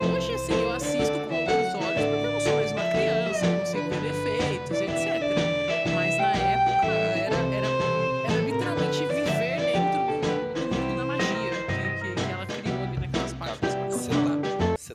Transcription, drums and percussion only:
0.01 brush sweep medium
0.01 kick soft
0.01 snare soft
0.50 kick soft
0.50 snare medium
0.50 hi-hat pedal medium
0.82 snare soft
0.99 brush sweep soft
0.99 kick soft
0.99 snare soft
1.48 kick soft
1.48 snare medium
1.48 hi-hat pedal medium
1.80 snare soft
1.97 brush sweep medium
1.97 kick soft
1.97 snare soft
2.45 kick soft
2.45 snare medium
2.45 hi-hat pedal medium
2.78 snare soft
2.94 brush sweep medium
2.94 kick soft
2.94 snare soft
3.42 kick soft
3.42 snare medium
3.42 hi-hat pedal medium
3.91 brush sweep medium
3.91 kick soft
3.91 snare soft
4.40 kick soft
4.40 snare medium
4.40 hi-hat pedal medium
4.88 brush sweep soft
4.88 kick soft
4.88 snare soft
5.37 kick soft
5.37 snare medium
5.37 hi-hat pedal medium
5.69 snare soft
5.85 brush sweep soft
5.85 kick soft
5.85 snare soft
6.33 kick soft
6.33 snare medium
6.33 hi-hat pedal medium
6.66 snare soft
6.82 brush sweep soft
6.82 kick soft
6.82 snare soft
7.31 kick soft
7.31 snare medium
7.31 hi-hat pedal medium
7.63 snare soft
7.80 brush sweep soft
7.80 kick soft
7.80 snare soft
8.28 kick soft
8.28 snare medium
8.28 hi-hat pedal medium
8.60 snare soft
8.77 brush sweep soft
8.77 kick soft
8.77 snare soft
9.25 kick soft
9.25 snare medium
9.25 hi-hat pedal medium
9.57 snare soft
9.73 brush sweep medium
9.73 kick soft
9.73 snare soft
10.22 kick soft
10.22 snare medium
10.22 hi-hat pedal medium
10.55 snare soft
10.71 brush sweep soft
10.71 kick soft
10.71 snare soft
11.19 kick soft
11.19 snare medium
11.19 hi-hat pedal medium
11.52 snare soft
11.68 brush sweep soft
11.68 kick soft
11.68 snare soft
12.17 kick soft
12.17 snare medium
12.17 hi-hat pedal medium
12.49 snare soft
12.65 brush sweep medium
12.65 kick soft
12.65 snare soft
12.97 kick medium
13.14 kick soft
13.14 snare medium
13.14 hi-hat pedal medium
13.46 snare soft
13.62 brush sweep soft
13.62 kick soft
13.62 snare soft
14.11 kick soft
14.11 snare medium
14.11 hi-hat pedal medium
14.43 snare soft
14.59 brush sweep soft
14.59 kick soft
14.59 snare soft

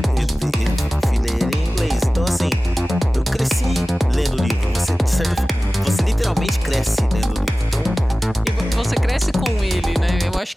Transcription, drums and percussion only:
0.04 kick loud
0.04 closed hi-hat medium
0.17 closed hi-hat soft
0.17 low woodblock medium
0.29 open hi-hat loud
0.42 closed hi-hat soft
0.54 finger snap loud
0.54 kick loud
0.54 closed hi-hat medium
0.66 finger snap soft
0.66 closed hi-hat soft
0.66 low conga medium
0.78 open hi-hat loud
0.91 closed hi-hat soft
1.03 kick loud
1.03 closed hi-hat medium
1.03 low woodblock medium
1.16 closed hi-hat soft
1.28 open hi-hat loud
1.41 closed hi-hat soft
1.41 low conga medium
1.53 finger snap loud
1.53 kick loud
1.53 closed hi-hat soft
1.66 closed hi-hat soft
1.78 open hi-hat loud
1.90 open hi-hat medium
1.90 low woodblock medium
2.02 kick loud
2.02 closed hi-hat medium
2.15 closed hi-hat soft
2.15 low conga medium
2.27 open hi-hat loud
2.40 closed hi-hat soft
2.52 finger snap loud
2.52 kick loud
2.52 closed hi-hat medium
2.65 closed hi-hat soft
2.77 open hi-hat loud
2.77 low woodblock medium
2.90 closed hi-hat soft
2.90 low conga medium
3.02 kick loud
3.02 closed hi-hat medium
3.14 closed hi-hat soft
3.26 open hi-hat loud
3.39 closed hi-hat soft
3.51 finger snap loud
3.51 kick loud
3.51 closed hi-hat soft
3.64 closed hi-hat soft
3.64 low conga medium
3.64 low woodblock medium
3.76 open hi-hat loud
3.89 closed hi-hat soft
4.01 kick loud
4.01 closed hi-hat medium
4.14 closed hi-hat soft
4.25 open hi-hat loud
4.38 closed hi-hat soft
4.38 low conga loud
4.50 finger snap loud
4.50 kick loud
4.50 closed hi-hat medium
4.50 low woodblock medium
4.63 finger snap soft
4.63 closed hi-hat soft
4.75 open hi-hat loud
4.88 closed hi-hat soft
5.00 kick loud
5.00 closed hi-hat medium
5.13 closed hi-hat soft
5.13 low conga loud
5.25 open hi-hat loud
5.37 closed hi-hat soft
5.37 low woodblock medium
5.49 finger snap loud
5.49 kick loud
5.49 closed hi-hat soft
5.62 closed hi-hat soft
5.74 open hi-hat loud
5.87 open hi-hat medium
5.87 low conga medium
5.99 kick loud
5.99 closed hi-hat medium
6.12 closed hi-hat soft
6.24 open hi-hat loud
6.37 closed hi-hat soft
6.37 low conga loud
6.37 low woodblock medium
6.49 finger snap loud
6.49 kick loud
6.49 closed hi-hat medium
6.61 closed hi-hat soft
6.73 open hi-hat loud
6.86 closed hi-hat soft
6.98 kick loud
6.98 closed hi-hat medium
7.11 closed hi-hat soft
7.11 low conga loud
7.23 open hi-hat loud
7.23 low woodblock medium
7.36 closed hi-hat soft
7.48 finger snap loud
7.48 kick loud
7.48 closed hi-hat soft
7.61 closed hi-hat soft
7.73 open hi-hat loud
7.85 closed hi-hat soft
7.85 low conga loud
7.97 kick loud
7.97 closed hi-hat medium
8.10 closed hi-hat soft
8.10 low woodblock medium
8.22 open hi-hat loud
8.35 closed hi-hat soft
8.47 finger snap loud
8.47 kick loud
8.47 closed hi-hat medium
8.60 finger snap soft
8.60 closed hi-hat soft
8.60 low conga loud
8.72 open hi-hat loud
8.85 closed hi-hat soft
8.97 kick loud
8.97 closed hi-hat medium
8.97 low woodblock medium
9.09 closed hi-hat soft
9.21 open hi-hat loud
9.34 closed hi-hat soft
9.34 low conga loud
9.46 finger snap loud
9.46 kick loud
9.46 closed hi-hat soft
9.59 closed hi-hat soft
9.71 open hi-hat loud
9.84 open hi-hat medium
9.84 low woodblock medium
9.96 kick loud
9.96 closed hi-hat medium
10.09 closed hi-hat soft
10.09 low conga loud
10.20 open hi-hat loud
10.33 closed hi-hat soft

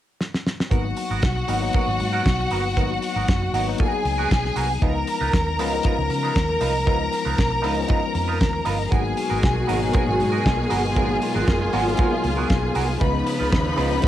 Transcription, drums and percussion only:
0.21 snare medium
0.34 snare medium
0.47 snare medium
0.60 snare medium
0.71 kick medium
0.71 closed hi-hat medium
0.96 open hi-hat medium
1.22 kick loud
1.22 snare loud
1.22 closed hi-hat medium
1.48 open hi-hat medium
1.73 kick loud
1.73 closed hi-hat medium
2.00 open hi-hat soft
2.26 kick loud
2.26 snare loud
2.26 closed hi-hat medium
2.50 open hi-hat medium
2.77 kick medium
2.77 closed hi-hat medium
3.02 open hi-hat medium
3.28 kick loud
3.28 snare loud
3.28 closed hi-hat medium
3.54 open hi-hat medium
3.78 kick loud
3.78 closed hi-hat medium
4.05 open hi-hat soft
4.31 kick loud
4.31 snare loud
4.31 closed hi-hat medium
4.46 snare soft
4.56 open hi-hat medium
4.82 kick loud
4.82 closed hi-hat medium
5.07 open hi-hat medium
5.33 kick loud
5.33 snare loud
5.33 closed hi-hat medium
5.59 open hi-hat medium
5.83 kick loud
5.83 closed hi-hat medium
6.10 open hi-hat soft
6.36 kick loud
6.36 snare loud
6.36 closed hi-hat medium
6.61 open hi-hat medium
6.87 kick medium
6.87 closed hi-hat medium
7.13 open hi-hat medium
7.38 kick loud
7.38 snare loud
7.38 closed hi-hat medium
7.64 open hi-hat medium
7.88 kick loud
7.88 closed hi-hat medium
8.15 open hi-hat soft
8.41 kick loud
8.41 snare loud
8.41 closed hi-hat medium
8.65 open hi-hat medium
8.92 kick medium
8.92 closed hi-hat medium
9.17 open hi-hat medium
9.43 kick loud
9.43 snare loud
9.43 closed hi-hat medium
9.69 open hi-hat medium
9.93 kick loud
9.93 closed hi-hat medium
10.20 open hi-hat soft
10.46 kick loud
10.46 snare loud
10.46 closed hi-hat medium
10.70 open hi-hat medium
10.96 kick medium
10.96 closed hi-hat medium
11.22 open hi-hat medium
11.48 kick loud
11.48 snare loud
11.48 closed hi-hat medium
11.73 open hi-hat medium
11.97 kick loud
11.97 closed hi-hat medium
12.24 open hi-hat soft
12.50 kick loud
12.50 snare loud
12.50 closed hi-hat medium
12.75 open hi-hat medium
13.01 kick loud
13.01 closed hi-hat medium
13.27 open hi-hat medium
13.52 kick loud
13.52 snare loud
13.52 closed hi-hat medium
13.77 open hi-hat medium
14.02 kick loud
14.02 closed hi-hat medium

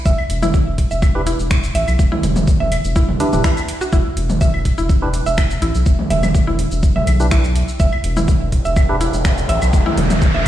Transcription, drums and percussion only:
0.06 kick loud
0.06 shaker medium
0.18 claves medium
0.30 open hi-hat loud
0.43 high tom medium
0.43 shaker soft
0.54 kick loud
0.54 shaker soft
0.78 kick medium
0.78 open hi-hat loud
0.91 shaker soft
1.02 kick loud
1.02 claves medium
1.02 shaker soft
1.27 open hi-hat loud
1.27 shaker soft
1.39 shaker soft
1.51 finger snap loud
1.51 kick loud
1.51 shaker soft
1.64 shaker soft
1.75 open hi-hat medium
1.88 claves medium
1.88 shaker soft
1.99 kick loud
1.99 shaker medium
2.12 high tom medium
2.23 open hi-hat medium
2.23 mid tom medium
2.23 shaker soft
2.36 high tom medium
2.36 shaker soft
2.47 kick loud
2.47 shaker medium
2.60 high tom medium
2.72 open hi-hat medium
2.72 claves medium
2.85 shaker soft
2.96 kick loud
2.96 shaker soft
3.09 mid tom medium
3.20 open hi-hat medium
3.20 shaker soft
3.33 mid tom medium
3.33 shaker soft
3.44 finger snap medium
3.44 kick loud
3.44 shaker soft
3.57 claves medium
3.57 shaker soft
3.68 open hi-hat loud
3.81 shaker soft
3.93 kick loud
3.93 shaker soft
4.17 open hi-hat medium
4.30 high tom medium
4.30 shaker soft
4.41 kick loud
4.41 shaker medium
4.54 claves medium
4.65 kick medium
4.65 open hi-hat medium
4.78 shaker soft
4.89 kick loud
4.89 shaker medium
5.14 open hi-hat medium
5.14 shaker soft
5.26 shaker soft
5.38 finger snap loud
5.38 kick loud
5.38 claves medium
5.38 shaker soft
5.51 shaker soft
5.62 open hi-hat medium
5.75 shaker soft
5.86 kick loud
5.86 shaker soft
5.99 high tom medium
6.10 open hi-hat medium
6.10 mid tom medium
6.23 high tom medium
6.23 claves medium
6.23 shaker soft
6.35 kick loud
6.35 shaker medium
6.47 high tom soft
6.59 open hi-hat medium
6.72 shaker soft
6.83 kick loud
6.83 shaker soft
6.96 mid tom medium
7.07 open hi-hat medium
7.07 claves medium
7.07 shaker soft
7.20 shaker soft
7.31 finger snap medium
7.31 kick loud
7.31 shaker medium
7.44 shaker soft
7.56 open hi-hat medium
7.68 shaker soft
7.80 kick loud
7.80 shaker medium
7.93 claves medium
8.04 open hi-hat medium
8.17 high tom medium
8.17 shaker soft
8.28 kick loud
8.28 shaker medium
8.52 kick medium
8.52 open hi-hat medium
8.65 shaker soft
8.76 kick loud
8.76 claves medium
8.76 shaker medium
9.01 open hi-hat medium
9.01 shaker soft
9.13 shaker soft
9.25 finger snap loud
9.25 kick loud
9.25 shaker medium
9.38 shaker soft
9.49 open hi-hat medium
9.62 claves medium
9.62 shaker soft
9.73 kick loud
9.73 shaker medium
9.86 high tom medium
9.97 open hi-hat medium
9.97 mid tom medium
10.10 open hi-hat soft
10.10 high tom medium
10.10 shaker soft
10.22 kick loud
10.22 shaker medium
10.35 high tom soft

